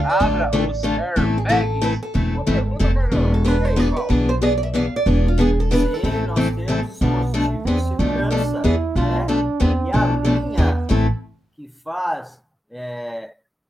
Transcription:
0.09 D5
0.20 A1 D3 A3 D4 F4 A4
0.53 D3 A3 D4 F4 A4
0.83 D3 A3 D4 F4 A4
1.16 A1 E3 A3 C4 E4 A4
1.38 G#4
1.49 E3 A3 C4 E4 A4
1.81 E3 A3 C4 E4 A4 B4
2.03 A4
2.14 E1 E3 A3 C4 E4 A4
2.47 G#1 E3 A3 C4 E4 A4
2.79 F1 E3 A3 C4 E4 A4
3.12 E1 E3 B3 D4 G#4
3.34 A4
3.44 E3 B3 D4 G#4 B4
3.65 C5
3.76 E3 B3 D4 G#4 D5
3.97 B4
4.09 B1 E3 B3 D4 G#4
4.29 C5
4.42 E3 B3 D4 G#4 D5
4.57 D5
4.63 E5
4.74 E3 B3 D4 G#4 F5
4.96 D5
5.06 E1 E3 B3 D4 G#4
5.28 F4
5.38 E3 B3 D4 G#4
5.60 A4
5.71 E3 B3 D4 G#4 B4
5.94 A4
6.03 A1 E3 A3 C4 E4 A4
6.36 E3 A3 C4 E4 A4
6.68 E3 A3 C4 E4 A4
7.01 B1 B2 F3 A3 B3 D4 A4
7.33 B2 F3 A3 D4 A4
7.65 E2 E3 B3 C4 D4 G#4
7.99 B1 B2 F3 A3 D4 A4
8.30 B2 F3 A3 D4 A4
8.64 E2 E3 B3 D4 E4 G#4
8.95 B1 B2 F3 A3 D4 F4 A4
9.28 B2 F3 A3 D4 A4
9.60 E2 E3 B3 C4 D4 G#4
9.93 B1 B2 F3 A3 D4 A4
10.24 B2 F3 A3 D4 A4
10.58 E2 E3 B3 D4 G#4
10.89 A1 A2 E3 A3 C4 E4 A4

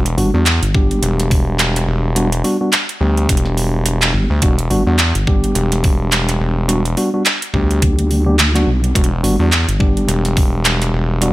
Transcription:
Already playing: E1
0.06 closed hi-hat
0.18 G1 G3 B3 D4 F#4, open hi-hat
0.34 E2 G3 B3 D4 F#4
0.46 clap, closed hi-hat
0.62 G1, closed hi-hat
0.74 G3 B3 D4 G4, kick
0.91 closed hi-hat
1.03 E1, closed hi-hat
1.20 snare, closed hi-hat
1.31 kick, open hi-hat
1.59 clap, closed hi-hat
1.76 clap, closed hi-hat
1.87 E1
2.16 G3 B3 D4 F#4, closed hi-hat
2.32 closed hi-hat
2.44 G3 B3 D4 F#4, open hi-hat
2.61 G3 B3 D4 F#4
2.73 clap, closed hi-hat
2.89 closed hi-hat
3.01 D2 G3 B3 D4 G4
3.17 closed hi-hat
3.29 E1, kick, closed hi-hat
3.37 closed hi-hat
3.45 snare
3.57 open hi-hat
3.86 closed hi-hat
4.02 clap, closed hi-hat
4.14 G1
4.30 D2
4.42 E1 G3 B3 D4 F#4, kick, closed hi-hat
4.59 closed hi-hat
4.71 G1 G3 B3 D4 F#4, open hi-hat
4.87 E2 G3 B3 D4 F#4
4.99 clap, closed hi-hat
5.15 G1, closed hi-hat
5.27 G3 B3 D4 G4, kick
5.44 closed hi-hat
5.55 E1, closed hi-hat
5.72 snare, closed hi-hat
5.84 kick, open hi-hat
6.12 clap, closed hi-hat
6.29 clap, closed hi-hat
6.40 E1
6.69 G3 B3 D4 F#4, closed hi-hat
6.85 closed hi-hat
6.97 G3 B3 D4 F#4, open hi-hat
7.14 G3 B3 D4 F#4
7.26 clap, closed hi-hat
7.42 closed hi-hat
7.54 D2 G3 B3 D4 G4, kick
7.71 closed hi-hat
7.82 D2, kick, closed hi-hat
7.99 closed hi-hat
8.11 open hi-hat
8.26 G3 B3 D4 G4
8.39 clap, closed hi-hat
8.55 G3 B3 D4 F#4, clap, closed hi-hat
8.67 B1
8.84 closed hi-hat
8.95 E1 G3 B3 D4 F#4, kick, closed hi-hat
9.04 closed hi-hat
9.23 G1 G3 B3 D4 F#4, open hi-hat
9.40 E2 G3 B3 D4 F#4
9.52 clap, closed hi-hat
9.68 G1, closed hi-hat
9.80 G3 B3 D4 G4, kick
9.97 closed hi-hat
10.08 E1, closed hi-hat
10.25 snare, closed hi-hat
10.37 kick, open hi-hat
10.65 clap, closed hi-hat
10.82 clap, closed hi-hat
10.93 E1
11.22 G3 B3 D4 F#4, closed hi-hat

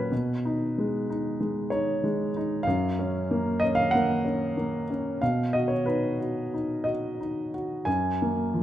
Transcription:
Already playing: A#2 F#3 A#3 C#4 B4 C#5 D#5
0.12 B2
0.45 D#4
0.78 G#3
1.10 D#4
1.40 G#3
1.70 D#4 C#5
2.04 G#3
2.36 D#4
2.63 F5
2.67 F#2
2.99 C#4
3.31 A#3
3.60 C#4 D#5
3.75 F5
3.91 A#3 F#5
4.25 C#4
4.57 A#3
4.90 C#4
5.22 B2 F5
5.53 F#4 D#5
5.68 C#5
5.86 D#4 B4
6.20 F#4
6.54 D#4
6.84 F#4 D#5
7.21 D#4
7.54 F#4
7.85 F#2 G#5
8.22 A#3
8.54 F3

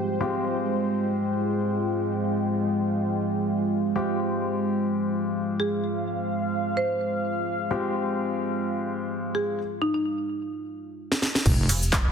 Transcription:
Already playing: G#3 C4 F4 G4 C5 G5
0.21 G#3 C4 F4 G4
3.96 G#3 C4 F4 G4
4.32 F5
5.60 G#4
6.77 C5
7.71 G#3 C4 F4 G4
9.35 G#4
9.82 D#4
9.94 D#4
11.12 snare
11.22 snare
11.35 snare
11.46 F1 G#3 F4 G4 C5, kick, crash, tambourine, sub drop, cabasa
11.69 F1, open hi-hat, tambourine, cabasa
11.82 cabasa
11.93 kick, snare, clap, tambourine, cabasa
12.05 D#1

